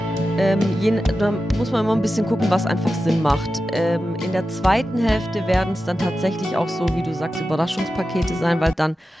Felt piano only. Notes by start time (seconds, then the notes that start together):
Already playing: A1 A2
0.17 E3
0.61 A2
1.06 E3
1.50 A2
1.96 E3 C#5
2.18 E5
2.39 A2 F#5
2.85 E3 G#5
3.30 A2
3.75 E3
4.19 C#4
4.64 E3
5.09 A2
5.98 E3
6.87 B2
7.33 F#3
7.77 D4
8.22 F#3
8.67 B2